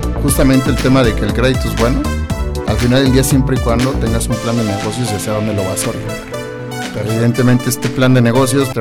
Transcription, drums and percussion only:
0.03 closed hi-hat medium
0.28 kick loud
0.28 closed hi-hat medium
0.53 closed hi-hat medium
0.66 kick medium
0.79 snare medium
0.79 clap loud
0.79 closed hi-hat loud
0.79 tambourine loud
1.04 kick medium
1.04 closed hi-hat medium
1.29 kick loud
1.29 closed hi-hat loud
1.54 kick medium
1.54 closed hi-hat medium
1.67 closed hi-hat medium
1.79 snare loud
1.79 clap loud
1.79 closed hi-hat medium
1.79 tambourine medium
2.04 closed hi-hat medium
2.30 kick loud
2.30 closed hi-hat medium
2.55 closed hi-hat medium
2.68 kick medium
2.80 snare medium
2.80 clap loud
2.80 closed hi-hat loud
2.80 tambourine loud
3.06 kick medium
3.06 closed hi-hat medium
3.31 kick loud
3.31 closed hi-hat loud
3.56 kick medium
3.56 closed hi-hat medium
3.69 closed hi-hat medium
3.81 snare medium
3.81 clap loud
3.81 closed hi-hat medium
3.81 tambourine medium
4.06 kick loud
4.06 open hi-hat medium
4.82 snare medium
4.82 clap loud
5.83 snare medium
5.83 clap loud
6.84 snare medium
6.84 clap loud
7.84 snare medium
7.84 clap loud

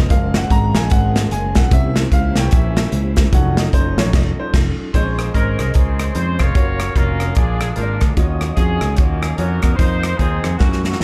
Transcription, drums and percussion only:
0.10 kick loud
0.10 closed hi-hat medium
0.34 snare loud
0.34 closed hi-hat medium
0.50 kick medium
0.50 closed hi-hat medium
0.75 snare loud
0.75 closed hi-hat medium
0.90 kick loud
0.90 closed hi-hat loud
1.16 snare loud
1.16 closed hi-hat medium
1.31 closed hi-hat medium
1.55 kick medium
1.55 snare loud
1.55 closed hi-hat medium
1.71 kick loud
1.71 closed hi-hat medium
1.96 snare loud
1.96 closed hi-hat medium
2.12 kick medium
2.12 closed hi-hat medium
2.35 snare medium
2.35 closed hi-hat medium
2.51 kick loud
2.51 closed hi-hat medium
2.77 snare loud
2.77 closed hi-hat medium
2.92 closed hi-hat medium
3.16 kick medium
3.16 snare loud
3.16 closed hi-hat medium
3.33 kick loud
3.33 closed hi-hat medium
3.57 snare loud
3.57 closed hi-hat medium
3.73 kick medium
3.73 closed hi-hat medium
3.98 snare loud
3.98 closed hi-hat medium
4.13 kick loud
4.13 snare loud
4.13 crash medium
4.54 kick loud
4.54 snare loud
4.54 crash medium
4.94 kick medium
4.94 closed hi-hat medium
5.19 cross-stick medium
5.19 closed hi-hat medium
5.34 kick medium
5.34 closed hi-hat medium
5.59 cross-stick medium
5.59 closed hi-hat medium
5.74 kick loud
5.74 closed hi-hat medium
5.99 cross-stick loud
5.99 closed hi-hat medium
6.15 closed hi-hat medium
6.39 kick medium
6.39 cross-stick medium
6.39 closed hi-hat medium
6.55 kick loud
6.55 closed hi-hat medium
6.80 cross-stick loud
6.80 closed hi-hat medium
6.96 kick medium
6.96 closed hi-hat medium
7.20 cross-stick medium
7.20 closed hi-hat medium
7.35 kick loud
7.35 closed hi-hat medium
7.60 cross-stick loud
7.60 closed hi-hat medium
7.76 closed hi-hat medium
8.01 kick medium
8.01 cross-stick loud
8.01 closed hi-hat medium
8.17 kick medium
8.17 closed hi-hat medium
8.41 cross-stick medium
8.41 closed hi-hat medium
8.57 kick medium
8.57 closed hi-hat medium
8.81 cross-stick loud
8.81 closed hi-hat medium
8.96 kick loud
8.96 closed hi-hat medium
9.22 cross-stick loud
9.22 closed hi-hat medium
9.38 closed hi-hat medium
9.62 kick medium
9.62 cross-stick medium
9.62 closed hi-hat medium
9.79 kick medium
9.79 closed hi-hat medium
10.03 cross-stick loud
10.03 closed hi-hat medium
10.19 kick medium
10.19 closed hi-hat medium
10.44 cross-stick loud
10.44 closed hi-hat medium
10.60 kick medium
10.60 snare soft
10.72 snare soft
10.84 snare medium
10.93 snare soft

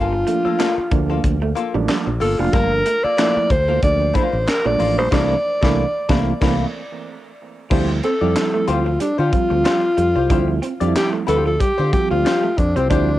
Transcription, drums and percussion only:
0.27 closed hi-hat medium
0.60 snare medium
0.60 clap medium
0.60 closed hi-hat medium
0.91 kick loud
0.91 closed hi-hat medium
1.24 kick medium
1.24 closed hi-hat medium
1.56 closed hi-hat medium
1.88 snare loud
1.88 clap medium
1.88 closed hi-hat medium
2.21 open hi-hat medium
2.53 kick loud
2.53 closed hi-hat medium
2.86 closed hi-hat medium
3.18 snare loud
3.18 clap medium
3.18 closed hi-hat medium
3.50 kick medium
3.50 closed hi-hat medium
3.82 kick medium
3.82 closed hi-hat loud
4.15 kick medium
4.15 closed hi-hat medium
4.47 snare medium
4.47 clap medium
4.47 closed hi-hat medium
4.80 open hi-hat medium
5.12 kick loud
5.12 snare medium
5.12 crash medium
5.63 kick loud
5.63 snare loud
6.09 kick loud
6.09 snare loud
6.42 kick loud
6.42 snare loud
6.42 crash medium
7.71 kick loud
7.71 crash medium
8.03 closed hi-hat medium
8.36 snare medium
8.36 clap medium
8.36 closed hi-hat loud
8.68 closed hi-hat medium
9.00 closed hi-hat loud
9.33 kick medium
9.33 closed hi-hat medium
9.65 snare medium
9.65 clap medium
9.65 closed hi-hat medium
9.98 closed hi-hat medium
10.30 kick loud
10.30 closed hi-hat medium
10.63 closed hi-hat medium
10.81 closed hi-hat medium
10.96 snare medium
10.96 clap medium
10.96 closed hi-hat loud
11.28 closed hi-hat medium
11.60 kick medium
11.60 closed hi-hat loud
11.93 kick medium
11.93 closed hi-hat medium
12.26 snare medium
12.26 clap medium
12.26 closed hi-hat medium
12.58 kick medium
12.58 closed hi-hat medium
12.76 closed hi-hat soft
12.91 kick loud
12.91 closed hi-hat medium

